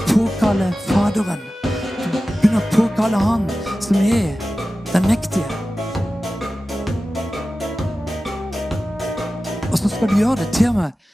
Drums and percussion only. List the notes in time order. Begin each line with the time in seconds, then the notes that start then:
0.26 open hi-hat
0.44 kick, snare, crash
0.90 kick, snare
1.64 kick, snare, crash
1.82 snare
1.98 snare
2.13 snare
2.28 kick, crash
2.56 closed hi-hat
2.74 cross-stick, closed hi-hat
3.01 closed hi-hat
3.20 kick, closed hi-hat
3.48 closed hi-hat
3.66 cross-stick, closed hi-hat
3.93 closed hi-hat
4.12 kick, closed hi-hat
4.40 closed hi-hat
4.58 cross-stick, closed hi-hat
4.86 closed hi-hat
5.04 kick, closed hi-hat
5.31 closed hi-hat
5.49 cross-stick, closed hi-hat
5.77 open hi-hat
5.95 kick, closed hi-hat
6.23 closed hi-hat
6.41 cross-stick, closed hi-hat
6.68 closed hi-hat
6.87 kick, closed hi-hat
7.15 closed hi-hat
7.33 cross-stick, closed hi-hat
7.60 closed hi-hat
7.78 kick, closed hi-hat
8.07 closed hi-hat
8.25 cross-stick, closed hi-hat
8.52 closed hi-hat
8.71 kick, closed hi-hat
8.99 closed hi-hat
9.17 cross-stick, closed hi-hat
9.44 closed hi-hat
9.62 kick, closed hi-hat
9.90 closed hi-hat
10.08 cross-stick, closed hi-hat
10.36 closed hi-hat
10.55 kick, closed hi-hat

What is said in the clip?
å påkalle Faderen. Du begynner å påkalle Han som er den mektige. Og så skal du gjøre det til og med